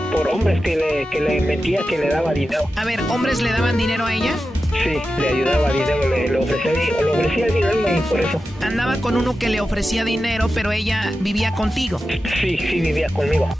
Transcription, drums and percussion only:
0.16 hi-hat pedal medium
0.16 ride medium
0.25 snare soft
0.30 snare soft
0.30 ride soft
0.41 ride medium
0.66 hi-hat pedal medium
0.66 ride medium
0.79 ride medium
0.89 ride medium
1.14 hi-hat pedal medium
1.28 snare medium
1.39 kick medium
1.39 crash medium
1.63 hi-hat pedal medium
1.63 ride medium
1.71 snare soft
1.76 snare soft
1.76 ride soft
1.87 ride medium
2.10 hi-hat pedal medium
2.10 ride medium
2.25 ride soft
2.35 ride medium
2.59 hi-hat pedal medium
2.59 ride medium
2.73 ride soft
2.83 ride medium
2.93 snare soft
2.98 snare soft
2.98 ride soft
3.08 hi-hat pedal medium
3.08 ride medium
3.23 ride soft
3.33 ride medium
3.47 kick medium
3.47 ride soft
3.57 hi-hat pedal medium
3.57 ride medium
3.71 ride medium
3.81 ride medium
3.96 snare soft
4.06 hi-hat pedal medium
4.06 ride medium
4.20 snare soft
4.20 ride soft
4.30 ride medium
4.55 snare soft
4.55 hi-hat pedal medium
4.55 ride medium
4.69 kick medium
4.69 ride medium
4.80 snare soft
4.80 ride medium
4.94 kick medium
5.04 hi-hat pedal medium
5.04 ride medium
5.18 ride soft
5.29 ride medium
5.53 hi-hat pedal soft
5.53 ride medium
5.67 snare medium
5.67 ride soft
5.77 snare soft
5.77 ride medium
5.91 kick medium
6.02 hi-hat pedal medium
6.02 ride medium
6.16 ride soft
6.26 ride medium
6.40 snare medium
6.50 hi-hat pedal medium
6.50 ride medium
6.64 snare medium
6.75 ride medium
6.83 snare soft
6.91 snare soft
6.98 hi-hat pedal medium
6.98 ride medium
7.13 ride medium
7.23 ride medium
7.38 snare soft
7.38 ride soft
7.49 snare soft
7.49 hi-hat pedal medium
7.49 ride medium
7.62 kick medium
7.62 ride medium
7.72 ride medium
7.87 kick soft
7.97 hi-hat pedal medium
7.97 ride medium
8.05 snare soft
8.11 snare soft
8.11 ride soft
8.22 ride medium
8.45 hi-hat pedal medium
8.45 ride medium
8.60 ride soft
8.70 ride medium
8.95 hi-hat pedal medium
8.95 ride medium
9.03 snare soft
9.09 snare soft
9.09 ride medium
9.19 ride medium
9.33 kick soft
9.43 hi-hat pedal medium
9.43 ride medium
9.57 ride medium
9.92 hi-hat pedal medium
9.92 ride medium
10.06 ride soft
10.17 ride medium
10.30 kick medium
10.30 ride soft
10.40 hi-hat pedal medium
10.40 ride medium
10.54 kick medium
10.54 ride soft
10.64 ride medium
10.89 hi-hat pedal medium
10.89 ride medium
11.03 ride soft
11.13 ride medium
11.28 snare soft
11.38 hi-hat pedal medium
11.38 ride medium
11.62 ride medium
11.87 hi-hat pedal medium
11.87 ride medium
12.01 ride soft
12.11 ride medium
12.25 snare medium
12.36 hi-hat pedal medium
12.36 ride medium
12.49 ride medium
12.60 ride medium
12.84 hi-hat pedal medium
12.84 ride medium
12.98 ride soft
13.08 ride medium
13.17 snare soft
13.26 snare soft
13.33 hi-hat pedal medium
13.33 ride medium

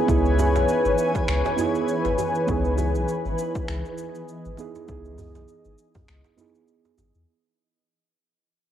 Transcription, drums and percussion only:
0.08 kick loud
0.08 shaker soft
0.25 shaker soft
0.39 djembe tone medium
0.39 shaker medium
0.56 djembe slap medium
0.56 shaker soft
0.69 shaker soft
0.85 shaker soft
0.98 shaker medium
1.15 kick loud
1.15 djembe slap medium
1.15 shaker soft
1.28 finger snap medium
1.28 shaker soft
1.45 djembe slap medium
1.45 shaker soft
1.58 djembe tone medium
1.58 shaker medium
1.75 shaker soft
1.88 shaker soft
2.05 djembe slap medium
2.05 shaker soft
2.18 djembe tone medium
2.18 shaker medium
2.35 shaker soft
2.48 kick loud
2.48 shaker soft
2.65 shaker soft
2.78 djembe tone medium
2.78 shaker medium
2.95 shaker soft
3.09 shaker soft
3.25 shaker soft
3.39 shaker medium
3.55 kick loud
3.55 shaker soft
3.68 finger snap medium
3.68 shaker soft
3.85 shaker soft
3.98 shaker medium
4.15 shaker soft
4.28 shaker soft
4.45 shaker soft
4.57 djembe slap soft
4.57 shaker medium
4.75 djembe slap soft
4.75 shaker soft
4.88 kick loud
4.88 shaker soft
5.05 shaker soft
5.18 djembe tone medium
5.18 djembe bass medium
5.18 shaker medium
5.35 djembe slap medium
5.35 shaker soft
5.48 shaker soft
5.65 shaker soft
5.78 shaker medium
5.95 kick loud
5.95 djembe slap soft
5.95 djembe bass medium
5.95 shaker soft
6.08 finger snap medium
6.08 shaker soft
6.24 djembe slap medium
6.24 shaker soft
6.38 djembe tone medium
6.38 shaker medium
6.55 shaker soft
6.68 shaker soft
6.85 djembe slap soft
6.85 shaker soft
6.98 djembe tone medium
6.98 shaker medium
7.15 shaker soft

